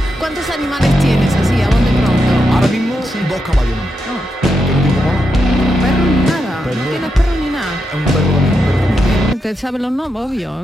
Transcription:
0.35 crash
0.80 picked electric bass F#1, distorted electric guitar F#2 C#3 F#3, snare, crash
1.25 picked electric bass B0, distorted electric guitar B1 F#2, crash
1.71 picked electric bass B0, distorted electric guitar B1 F#2 B2, kick, crash
2.17 crash
2.62 snare, crash
3.08 crash
3.53 kick, crash
3.98 crash
4.43 picked electric bass F#1, distorted electric guitar F#2 C#3 F#3, snare, crash
4.89 picked electric bass B0, distorted electric guitar B1 F#2, crash
5.33 picked electric bass B0, distorted electric guitar B1 F#2 B2, kick, crash
5.80 crash
6.26 snare, crash
6.72 crash
7.16 kick, crash
7.62 crash
8.06 picked electric bass F#1, distorted electric guitar F#2 C#3 F#3, snare, crash
8.52 picked electric bass B0, distorted electric guitar B1 F#2, crash
8.97 picked electric bass B0, distorted electric guitar B1 F#2 B2, kick, crash

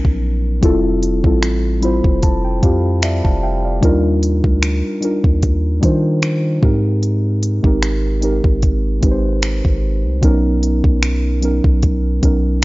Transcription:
Already playing: synth keys F#3 B3 C#4 D#4 A#4
0.05 808-style bass A#1, kick
0.61 808-style bass F1, synth keys G3 C4 E4 F4 A4, kick, closed hi-hat
1.03 closed hi-hat
1.23 808-style bass A1, synth keys G3 C4 E4 F4 A4, kick
1.43 finger snap, closed hi-hat
1.81 synth keys G3 C4 E4 F4 C5 B5, closed hi-hat
2.04 808-style bass F1, kick
2.23 synth keys A5, kick, closed hi-hat
2.44 synth keys G5
2.61 808-style bass F2, synth keys G3 C4 F4 G4 F5, kick, closed hi-hat
3.02 synth keys D5 E5 F5, finger snap, closed hi-hat
3.24 808-style bass F1, synth keys F5 A5, kick
3.43 synth keys E5 F5 G5
3.64 synth keys D5 F5
3.81 808-style bass D#2, synth keys G3 D4 D#4 F4 A#4, kick, closed hi-hat
4.23 closed hi-hat
4.44 808-style bass D2, kick
4.63 finger snap, closed hi-hat
5.01 synth keys G3 D4 D#4 F4 A#4, closed hi-hat
5.24 808-style bass D#2, kick
5.42 kick, closed hi-hat
5.81 808-style bass D#3, synth keys G3 D4 D#4 F4 C5, kick, closed hi-hat
6.22 finger snap, closed hi-hat
6.61 808-style bass G#2, synth keys G#3 C4 D#4 G4 A#4, kick
7.03 closed hi-hat
7.43 closed hi-hat
7.62 808-style bass G#1, synth keys G#3 C4 D#4 G4 A#4, kick
7.83 finger snap, closed hi-hat
8.21 synth keys G#3 C4 D#4 G4 A#4, closed hi-hat
8.44 808-style bass G#1, kick
8.62 kick, closed hi-hat
9.01 808-style bass G#1, synth keys G#3 C4 D#4 G4 B4, kick, closed hi-hat
9.11 synth keys C5
9.42 finger snap, closed hi-hat
9.65 808-style bass G#1, kick
10.04 808-style bass C2
10.21 808-style bass B1, synth keys F#3 B3 C#4 D#4 A#4, kick, closed hi-hat
10.63 closed hi-hat
10.84 808-style bass B1, kick
11.03 finger snap, closed hi-hat
11.41 synth keys F#3 B3 C#4 D#4, closed hi-hat
11.45 synth keys A#4
11.64 808-style bass B1, kick
11.83 kick, closed hi-hat
12.21 808-style bass B1, synth keys F#3 B3 C#4 D#4 A#4, kick, closed hi-hat

